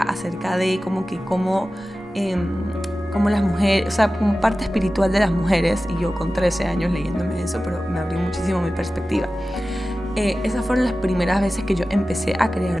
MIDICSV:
0, 0, Header, 1, 5, 480
1, 0, Start_track
1, 0, Key_signature, -6, "minor"
1, 0, Tempo, 800000
1, 1409, Time_signature, 6, 3, 24, 8
1, 7666, End_track
2, 0, Start_track
2, 0, Title_t, "Flute section"
2, 0, Program_c, 0, 73
2, 0, Note_on_c, 0, 70, 70
2, 0, Note_on_c, 0, 77, 66
2, 0, Note_on_c, 0, 80, 63
2, 0, Note_on_c, 0, 85, 75
2, 1241, Note_off_c, 0, 85, 0
2, 1258, Note_off_c, 0, 80, 0
2, 1394, Note_off_c, 0, 77, 0
2, 1395, Note_off_c, 0, 70, 0
2, 1405, Note_on_c, 0, 73, 73
2, 1406, Note_on_c, 0, 87, 83
2, 1409, Note_on_c, 0, 75, 70
2, 1409, Note_on_c, 0, 77, 70
2, 2833, Note_off_c, 0, 73, 0
2, 2833, Note_off_c, 0, 87, 0
2, 2834, Note_off_c, 0, 77, 0
2, 2846, Note_on_c, 0, 70, 78
2, 2846, Note_on_c, 0, 82, 73
2, 2846, Note_on_c, 0, 85, 83
2, 4105, Note_off_c, 0, 70, 0
2, 4273, Note_off_c, 0, 82, 0
2, 4273, Note_off_c, 0, 85, 0
2, 4288, Note_on_c, 0, 73, 80
2, 4292, Note_on_c, 0, 87, 87
2, 5566, Note_off_c, 0, 87, 0
2, 5714, Note_off_c, 0, 73, 0
2, 5720, Note_on_c, 0, 70, 75
2, 5722, Note_on_c, 0, 85, 85
2, 5725, Note_on_c, 0, 82, 73
2, 7010, Note_off_c, 0, 75, 0
2, 7150, Note_off_c, 0, 70, 0
2, 7151, Note_off_c, 0, 85, 0
2, 7152, Note_off_c, 0, 82, 0
2, 7171, Note_on_c, 0, 75, 69
2, 7173, Note_on_c, 0, 73, 74
2, 7173, Note_on_c, 0, 87, 90
2, 7666, Note_off_c, 0, 73, 0
2, 7666, Note_off_c, 0, 75, 0
2, 7666, Note_off_c, 0, 87, 0
2, 7666, End_track
3, 0, Start_track
3, 0, Title_t, "Tine electric piano"
3, 0, Program_c, 1, 4
3, 0, Note_on_c, 1, 46, 66
3, 0, Note_on_c, 1, 56, 64
3, 0, Note_on_c, 1, 61, 62
3, 0, Note_on_c, 1, 65, 62
3, 30, Note_on_c, 1, 70, 75
3, 66, Control_c, 1, 64, 127
3, 1381, Note_off_c, 1, 46, 0
3, 1384, Note_off_c, 1, 56, 0
3, 1388, Note_off_c, 1, 61, 0
3, 1393, Note_off_c, 1, 65, 0
3, 1412, Note_on_c, 1, 54, 53
3, 1415, Note_off_c, 1, 70, 0
3, 1415, Note_on_c, 1, 61, 55
3, 1416, Note_on_c, 1, 65, 64
3, 1417, Control_c, 1, 64, 0
3, 1538, Control_c, 1, 64, 127
3, 1649, Note_on_c, 1, 73, 84
3, 1654, Note_off_c, 1, 65, 0
3, 1661, Note_on_c, 1, 65, 64
3, 1879, Note_off_c, 1, 65, 0
3, 1885, Note_on_c, 1, 77, 111
3, 1896, Note_off_c, 1, 73, 0
3, 1898, Note_on_c, 1, 68, 86
3, 2106, Note_off_c, 1, 54, 0
3, 2108, Note_off_c, 1, 61, 0
3, 2343, Note_off_c, 1, 77, 0
3, 2349, Note_off_c, 1, 68, 0
3, 2563, Note_on_c, 1, 74, 76
3, 2602, Note_on_c, 1, 75, 100
3, 2607, Note_off_c, 1, 74, 0
3, 2617, Note_on_c, 1, 54, 80
3, 2837, Note_off_c, 1, 54, 0
3, 2839, Note_on_c, 1, 73, 103
3, 2844, Note_on_c, 1, 70, 57
3, 2848, Note_on_c, 1, 59, 55
3, 2850, Note_on_c, 1, 61, 55
3, 2851, Note_on_c, 1, 66, 82
3, 2853, Note_off_c, 1, 75, 0
3, 2857, Control_c, 1, 64, 0
3, 2965, Control_c, 1, 64, 127
3, 3780, Note_off_c, 1, 73, 0
3, 3787, Note_off_c, 1, 66, 0
3, 4046, Note_off_c, 1, 59, 0
3, 4049, Note_off_c, 1, 61, 0
3, 4052, Note_on_c, 1, 56, 48
3, 4054, Note_on_c, 1, 59, 46
3, 4056, Note_on_c, 1, 61, 43
3, 4057, Note_on_c, 1, 66, 56
3, 4262, Note_off_c, 1, 70, 0
3, 4266, Note_off_c, 1, 56, 0
3, 4267, Note_off_c, 1, 59, 0
3, 4269, Note_off_c, 1, 61, 0
3, 4269, Note_off_c, 1, 66, 0
3, 4287, Note_on_c, 1, 75, 101
3, 4292, Note_on_c, 1, 61, 58
3, 4295, Note_on_c, 1, 65, 53
3, 4298, Control_c, 1, 64, 0
3, 4299, Note_on_c, 1, 66, 78
3, 4406, Control_c, 1, 64, 127
3, 4523, Note_on_c, 1, 78, 93
3, 4535, Note_off_c, 1, 75, 0
3, 4538, Note_on_c, 1, 70, 72
3, 4610, Note_off_c, 1, 61, 0
3, 4611, Note_off_c, 1, 65, 0
3, 4614, Note_off_c, 1, 66, 0
3, 4757, Note_off_c, 1, 70, 0
3, 4757, Note_off_c, 1, 78, 0
3, 4765, Note_on_c, 1, 78, 98
3, 4780, Note_on_c, 1, 70, 78
3, 4990, Note_off_c, 1, 78, 0
3, 4998, Note_off_c, 1, 70, 0
3, 5004, Note_on_c, 1, 80, 105
3, 5015, Note_on_c, 1, 61, 53
3, 5018, Note_on_c, 1, 65, 47
3, 5020, Note_on_c, 1, 66, 58
3, 5022, Note_on_c, 1, 73, 81
3, 5228, Note_off_c, 1, 61, 0
3, 5230, Note_off_c, 1, 65, 0
3, 5231, Note_off_c, 1, 66, 0
3, 5471, Note_off_c, 1, 73, 0
3, 5483, Note_on_c, 1, 82, 94
3, 5500, Note_on_c, 1, 73, 79
3, 5501, Note_off_c, 1, 80, 0
3, 5718, Note_off_c, 1, 73, 0
3, 5723, Note_on_c, 1, 78, 104
3, 5733, Note_off_c, 1, 82, 0
3, 5734, Note_on_c, 1, 58, 58
3, 5736, Control_c, 1, 64, 0
3, 5737, Note_on_c, 1, 59, 54
3, 5739, Note_on_c, 1, 61, 55
3, 5741, Note_on_c, 1, 70, 82
3, 5742, Note_on_c, 1, 66, 64
3, 5846, Control_c, 1, 64, 127
3, 6050, Note_off_c, 1, 58, 0
3, 6052, Note_off_c, 1, 59, 0
3, 6053, Note_off_c, 1, 61, 0
3, 6055, Note_off_c, 1, 66, 0
3, 6191, Note_off_c, 1, 70, 0
3, 6204, Note_on_c, 1, 75, 89
3, 6220, Note_off_c, 1, 78, 0
3, 6223, Note_on_c, 1, 66, 73
3, 6400, Note_off_c, 1, 66, 0
3, 6403, Note_off_c, 1, 75, 0
3, 6410, Note_on_c, 1, 75, 70
3, 6443, Note_on_c, 1, 73, 93
3, 6450, Note_off_c, 1, 75, 0
3, 6457, Note_on_c, 1, 70, 51
3, 6458, Note_on_c, 1, 59, 45
3, 6460, Note_on_c, 1, 61, 45
3, 6461, Note_on_c, 1, 66, 70
3, 6669, Note_off_c, 1, 70, 0
3, 6670, Note_off_c, 1, 59, 0
3, 6671, Note_off_c, 1, 61, 0
3, 6962, Note_off_c, 1, 73, 0
3, 6972, Note_off_c, 1, 66, 0
3, 7163, Note_on_c, 1, 75, 98
3, 7174, Note_on_c, 1, 61, 56
3, 7177, Control_c, 1, 64, 0
3, 7179, Note_on_c, 1, 77, 53
3, 7182, Note_on_c, 1, 54, 64
3, 7184, Note_on_c, 1, 66, 72
3, 7279, Control_c, 1, 64, 127
3, 7400, Note_off_c, 1, 66, 0
3, 7402, Note_on_c, 1, 78, 94
3, 7413, Note_off_c, 1, 75, 0
3, 7421, Note_on_c, 1, 70, 70
3, 7628, Note_off_c, 1, 78, 0
3, 7639, Note_off_c, 1, 70, 0
3, 7642, Note_on_c, 1, 78, 88
3, 7666, Note_off_c, 1, 54, 0
3, 7666, Note_off_c, 1, 61, 0
3, 7666, Note_off_c, 1, 77, 0
3, 7666, Note_off_c, 1, 78, 0
3, 7666, End_track
4, 0, Start_track
4, 0, Title_t, "Clean electric guitar"
4, 0, Program_c, 2, 27
4, 0, Note_on_c, 2, 46, 71
4, 0, Note_on_c, 2, 56, 56
4, 0, Note_on_c, 2, 65, 62
4, 205, Note_off_c, 2, 56, 0
4, 207, Note_on_c, 2, 56, 53
4, 452, Note_on_c, 2, 61, 55
4, 683, Note_off_c, 2, 56, 0
4, 690, Note_on_c, 2, 56, 55
4, 930, Note_off_c, 2, 61, 0
4, 932, Note_on_c, 2, 61, 49
4, 1163, Note_off_c, 2, 65, 0
4, 1165, Note_on_c, 2, 65, 57
4, 1409, Note_on_c, 2, 51, 81
4, 1410, Note_off_c, 2, 46, 0
4, 1457, Note_off_c, 2, 56, 0
4, 1649, Note_on_c, 2, 54, 60
4, 1667, Note_off_c, 2, 65, 0
4, 1885, Note_off_c, 2, 61, 0
4, 1887, Note_on_c, 2, 61, 63
4, 2119, Note_off_c, 2, 54, 0
4, 2122, Note_on_c, 2, 54, 67
4, 2368, Note_on_c, 2, 63, 63
4, 2484, Note_off_c, 2, 63, 0
4, 2484, Note_on_c, 2, 65, 60
4, 2600, Note_off_c, 2, 54, 0
4, 2602, Note_on_c, 2, 54, 64
4, 2853, Note_on_c, 2, 44, 88
4, 2894, Note_off_c, 2, 65, 0
4, 3093, Note_off_c, 2, 54, 0
4, 3095, Note_on_c, 2, 54, 63
4, 3334, Note_off_c, 2, 61, 0
4, 3337, Note_on_c, 2, 59, 59
4, 3509, Note_off_c, 2, 51, 0
4, 3576, Note_off_c, 2, 54, 0
4, 3578, Note_on_c, 2, 54, 75
4, 3822, Note_on_c, 2, 61, 66
4, 4056, Note_off_c, 2, 54, 0
4, 4059, Note_on_c, 2, 54, 61
4, 4291, Note_off_c, 2, 44, 0
4, 4294, Note_on_c, 2, 51, 80
4, 4341, Note_off_c, 2, 59, 0
4, 4533, Note_off_c, 2, 54, 0
4, 4536, Note_on_c, 2, 54, 60
4, 4773, Note_on_c, 2, 59, 62
4, 4791, Note_off_c, 2, 61, 0
4, 4893, Note_off_c, 2, 59, 0
4, 4893, Note_on_c, 2, 61, 53
4, 5011, Note_off_c, 2, 54, 0
4, 5014, Note_on_c, 2, 54, 70
4, 5251, Note_on_c, 2, 65, 66
4, 5491, Note_off_c, 2, 54, 0
4, 5493, Note_on_c, 2, 54, 60
4, 5726, Note_on_c, 2, 44, 82
4, 5778, Note_off_c, 2, 65, 0
4, 5779, Note_off_c, 2, 61, 0
4, 5976, Note_off_c, 2, 54, 0
4, 5978, Note_on_c, 2, 54, 61
4, 6214, Note_on_c, 2, 59, 63
4, 6394, Note_off_c, 2, 51, 0
4, 6456, Note_off_c, 2, 54, 0
4, 6458, Note_on_c, 2, 54, 71
4, 6690, Note_on_c, 2, 61, 60
4, 6931, Note_off_c, 2, 54, 0
4, 6933, Note_on_c, 2, 54, 60
4, 7167, Note_off_c, 2, 44, 0
4, 7170, Note_on_c, 2, 51, 82
4, 7219, Note_off_c, 2, 59, 0
4, 7408, Note_off_c, 2, 54, 0
4, 7410, Note_on_c, 2, 54, 58
4, 7666, Note_off_c, 2, 51, 0
4, 7666, Note_off_c, 2, 54, 0
4, 7666, Note_off_c, 2, 61, 0
4, 7666, End_track
5, 0, Start_track
5, 0, Title_t, "Analog synth bass"
5, 0, Program_c, 3, 38
5, 1421, Note_on_c, 3, 39, 120
5, 2622, Note_on_c, 3, 31, 91
5, 2631, Note_off_c, 3, 39, 0
5, 2832, Note_off_c, 3, 31, 0
5, 2860, Note_on_c, 3, 32, 120
5, 4270, Note_off_c, 3, 32, 0
5, 4298, Note_on_c, 3, 39, 108
5, 5500, Note_on_c, 3, 31, 94
5, 5509, Note_off_c, 3, 39, 0
5, 5711, Note_off_c, 3, 31, 0
5, 5735, Note_on_c, 3, 32, 107
5, 7148, Note_off_c, 3, 32, 0
5, 7182, Note_on_c, 3, 39, 103
5, 7666, Note_off_c, 3, 39, 0
5, 7666, End_track
0, 0, End_of_file